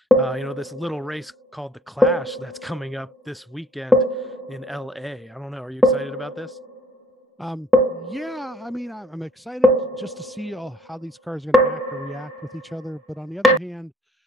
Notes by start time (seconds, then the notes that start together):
0.11 cross-stick
2.02 cross-stick
3.92 cross-stick
5.83 cross-stick
7.73 cross-stick
9.64 cross-stick
11.54 cross-stick
13.45 cross-stick